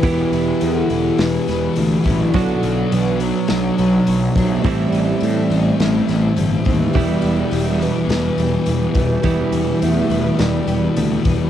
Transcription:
<<
  \new Staff \with { instrumentName = "Clean electric guitar" } { \time 4/4 \key e \minor \tempo 4 = 104 <e b e' g'>1 | <b, fis b d' fis'>1 | <a, e g c' e'>1 | <e g b e'>1 |
<e g b e'>1 | }
  \new Staff \with { instrumentName = "Twelve-string acoustic guitar" } { \clef bass \time 4/4 \key e \minor <e b e'>8 e8 b8 e'8 e8 b8 e8 e'8 | fis8 fis8 b8 d'8 fis8 b8 fis8 d'8 | g8 g8 g8 c'8 g8 g8 g8 c'8 | g8 g8 g8 b8 g8 g8 g8 b8 |
g8 g8 g8 b8 g8 g8 g8 b8 | }
  \new Staff \with { instrumentName = "Bass clarinet" } { \clef bass \time 4/4 \key e \minor e4 d4 e4. r8 | d4 e8 fis4 fis4 fis8 | a8 g8 g4 a4. r8 | g4. e2 e8~ |
e4 a4 g4. r8 | }
  \new Staff \with { instrumentName = "Distorted electric guitar" } { \clef bass \time 4/4 \key e \minor <e, b, e>1 | <b, fis b>1 | <a, e a>1 | <e, b, e>1 |
<e, b, e>1 | }
  \new Staff \with { instrumentName = "Picked electric bass" } { \clef bass \time 4/4 \key e \minor e,,8 e,,8 e,8 e,,8 e,,8 e,,8 d,8 a,,8 | b,,8 b,,8 b,,4 b,,8 b,,8 b,,8 b,,8 | a,,8 a,,8 a,8 a,,8 a,,8 a,,8 g,,8 dis,8 | e,,8 e,,8 e,,4 e,,8 e,,8 e,,8 e,,8 |
e,,8 e,,8 e,8 e,,8 e,,8 e,,8 d,8 e,,8 | }
  \new DrumStaff \with { instrumentName = "Drums" } \drummode { \time 4/4 <hho bd>8 hho8 hho8 hho8 <hho sn>8 <hho sn>8 hho8 <hho bd>8 | <hho bd>8 hho8 hho8 hho8 <hho sn>8 hho8 hho8 <hho bd>8 | <hho bd>8 hho8 hho8 hho8 <hho sn>8 <hho sn>8 hho8 <hho bd>8 | <hho bd>8 hho8 hho8 hho8 <hho sn>8 hho8 hho8 <hho bd>8 |
<hho bd>8 hho8 hho8 hho8 <hho sn>8 hho8 hho8 <hho bd>8 | }
>>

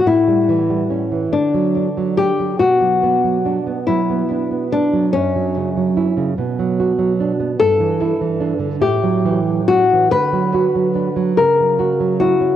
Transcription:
<<
  \new Staff \with { instrumentName = "Nylon-string guitar" } { \time 6/8 \key d \major \tempo 4. = 48 e'4. d'4 g'8 | fis'4. e'4 d'8 | cis'4. r4. | a'4. g'4 fis'8 |
b'4. ais'4 fis'8 | }
  \new Staff \with { instrumentName = "Nylon-string guitar" } { \clef bass \time 6/8 \key d \major a,16 g16 e16 g16 cis'16 e16 d16 fis16 d'16 fis16 d'16 fis16 | b,16 fis16 b16 fis16 d'16 b16 fis16 b16 d'16 b16 d'16 fis16 | fis,16 fis16 cis16 fis16 e'16 cis16 b,16 fis16 fis'16 fis16 d'16 b16 | g,16 e16 e'16 e16 d'16 d16 a,16 fis16 e16 fis16 cis'16 e16 |
d16 fis16 fis'16 fis16 d'16 fis16 cis16 fis16 fis'16 fis16 e'16 cis'16 | }
>>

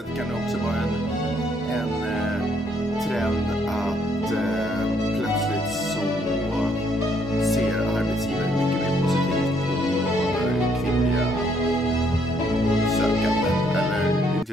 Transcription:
<<
  \new Staff \with { instrumentName = "Violin section" } { \time 4/4 \key e \major \tempo 4 = 117 e''8 e''8 e''8 e''8 fis''8 fis''8 fis''8 fis''8 | e''8 e''8 e''8 e''8 e''8 e''8 e''8 e''8 | e''8 e''8 e''8 e''8 e''8 e''8 e''8 e''8 | e''8 e''8 e''8 e''8 e''8 e''8 e''8 e''8 |
\key fis \dorian e''8 e''8 e''8 e''8 e''8 e''8 e''8 e''8 | dis''8 dis''8 dis''8 dis''8 e''8 e''8 e''8 e''8 | e''8 e''8 e''8 e''8 dis''8 dis''8 dis''8 dis''8 | }
  \new Staff \with { instrumentName = "Violin section" } { \time 4/4 \key e \major e'8 gis'4 b'8 cis''8 b'4 a'8 | gis'8 fis'8 gis'8 a'8 gis'4. r8 | a'8 cis''4 e''8 fis''8 e''4 d''8 | cis''8 b'8 cis''8 dis''8 cis''4. r8 |
\key fis \dorian fis'8 a'4 b'8 cis''8 b'4 a'8 | gis'8 fis'8 gis'8 a'8 gis'4. r8 | e'8 gis'4 a'8 b'8 a'8 gis'8 fis'8 | }
  \new Staff \with { instrumentName = "Viola section" } { \time 4/4 \key e \major <b gis'>8 <b gis'>8 <b gis'>8 <b gis'>8 <b a'>8 <b a'>8 <b a'>8 <b a'>8 | <b gis'>8 <b gis'>8 <b gis'>8 <b gis'>8 <b gis'>8 <b gis'>8 <b gis'>8 <b gis'>8 | <cis' a'>8 <cis' a'>8 <cis' a'>8 <cis' a'>8 <d' b'>8 <d' b'>8 <d' b'>8 <d' b'>8 | <cis' a'>8 <cis' a'>8 <cis' a'>8 <cis' a'>8 <cis' a'>8 <cis' a'>8 <cis' a'>8 <cis' a'>8 |
\key fis \dorian <cis' a'>8 <cis' a'>8 <cis' a'>8 <cis' a'>8 <cis' a'>8 <cis' a'>8 <cis' a'>8 <cis' a'>8 | <b a'>8 <b a'>8 <b a'>8 <b a'>8 <b gis'>8 <b gis'>8 <b gis'>8 <b gis'>8 | <cis' a'>8 <cis' a'>8 <cis' a'>8 <cis' a'>8 <dis' a'>8 <dis' a'>8 <dis' a'>8 <dis' a'>8 | }
  \new Staff \with { instrumentName = "French horn section" } { \time 4/4 \key e \major << { b1~ | b1 | cis'2 d'2 | cis'1~ |
\key fis \dorian cis'1 | b1 | cis'2 dis'2 | } \\ { gis2 a2 | gis1 | e1~ | e1 |
e1 | dis2 e2~ | e2 dis2 | } >> }
  \new Staff \with { instrumentName = "Cello section" } { \clef bass \time 4/4 \key e \major e,4 e,4 dis,4 dis,4 | e,4 e,4 e,4 e,4 | a,4 a,4 gis,4 gis,4 | a,4 a,4 a,4 a,4 |
\key fis \dorian fis,4 fis,4 fis,4 fis,4 | b,4 b,4 e,4 e,4 | a,4 a,4 fis,4 fis,4 | }
  \new Staff \with { instrumentName = "Double bass section" } { \clef bass \time 4/4 \key e \major e,,4 e,,4 dis,4 dis,4 | e,,4 e,,4 e,,4 e,,4 | a,,4 a,,4 gis,,4 gis,,4 | a,,4 a,,4 a,,4 a,,4 |
\key fis \dorian fis,,4 fis,,4 fis,,4 fis,,4 | b,,4 b,,4 e,,4 e,,4 | a,,4 a,,4 fis,,4 fis,,4 | }
>>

